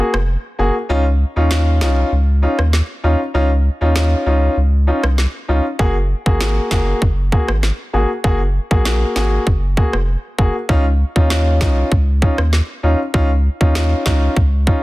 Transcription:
Already playing: A#3 F#4 G#4
0.14 F1, cross-stick
0.59 F#1 A#3 F#4 G#4
0.89 C#2 C#4 D#4 F4
1.36 D#2 C#4 D#4 F4
1.51 snare
1.81 C2 C#4 D#4 F4, snare
2.12 C#2
2.42 C#4 D#4 F4
2.59 D#2, cross-stick
2.73 snare
3.03 D#2 C#4 D#4 F4
3.34 C#2 C#4 D#4 F4
3.81 D#2 C#4 D#4 F4
3.96 snare
4.26 C#2 C#4 D#4 F4
4.57 C#2
4.87 C#4 D#4 F4
5.04 C2, cross-stick
5.18 snare
5.48 C#2 C#4 D#4 F4
5.79 F#1 A#3 F#4 G#4, kick
6.26 G#1 A#3 F#4 G#4, kick
6.41 snare
6.71 F#1 A#3 F#4 G#4, kick, snare
7.02 F#1, kick
7.32 A#3 F#4 G#4, kick
7.48 G#1, cross-stick
7.63 snare
7.93 G#1 A#3 F#4 G#4
8.24 F#1 A#3 F#4 G#4, kick
8.71 A#1 A#3 F#4 G#4, kick
8.85 snare
9.16 G#1 A#3 F#4 G#4, snare
9.47 F#1, kick
9.77 A#3 F#4 G#4, kick
9.93 F1, cross-stick
10.38 F#1 A#3 F#4 G#4, kick
10.69 C#2 C#4 D#4 F4, kick
11.16 D#2 C#4 D#4 F4, kick
11.30 snare
11.61 C2 C#4 D#4 F4, kick, snare
11.92 C#2, kick
12.22 C#4 D#4 F4, kick
12.38 D#2, cross-stick
12.53 snare
12.83 D#2 C#4 D#4 F4
13.14 C#2 C#4 D#4 F4, kick
13.61 D#2 C#4 D#4 F4, kick
13.75 snare
14.06 C#2 C#4 D#4 F4, kick, snare
14.37 C#2, kick
14.67 C#4 D#4 F4, kick

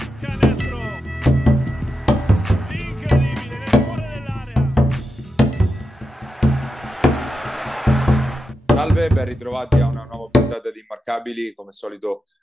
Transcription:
0.02 high conga
0.22 high conga
0.43 high conga
0.64 high conga
0.84 high conga
1.05 high conga
1.26 high conga
1.46 high conga
1.67 high conga
1.88 high conga
2.08 high conga
2.29 high conga, low conga
2.50 high conga, low conga
2.70 high conga
2.91 high conga
3.11 high conga
3.32 high conga
3.53 high conga
3.73 high conga
3.94 high conga
4.15 high conga
4.35 high conga
4.56 high conga
4.77 high conga
4.98 high conga
5.18 high conga
5.39 high conga
5.60 high conga, low conga
5.80 high conga
6.01 high conga
6.22 high conga
6.43 high conga
6.63 high conga
6.84 high conga
7.04 high conga
7.25 high conga
7.45 high conga
7.66 high conga
7.87 high conga
8.08 high conga
8.28 high conga
8.49 high conga
8.69 high conga
8.90 high conga, low conga
9.11 high conga, low conga
9.31 high conga
9.52 high conga
9.72 high conga
9.93 high conga
10.14 high conga
10.35 high conga

